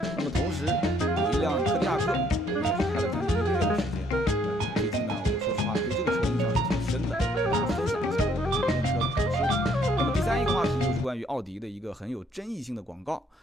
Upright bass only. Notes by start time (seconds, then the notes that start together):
Already playing: E3
0.35 F2
0.84 F2
1.33 F2
1.83 C2
2.31 F2
2.81 F2
3.29 F2
3.78 C2
4.27 G#2
4.77 G#2
5.26 G#2
5.75 D#2
6.23 A#1
6.72 A#1
7.20 A#1
7.70 F2
8.19 F1
8.68 F1
9.18 F1
9.65 C2
10.15 F1
10.64 F1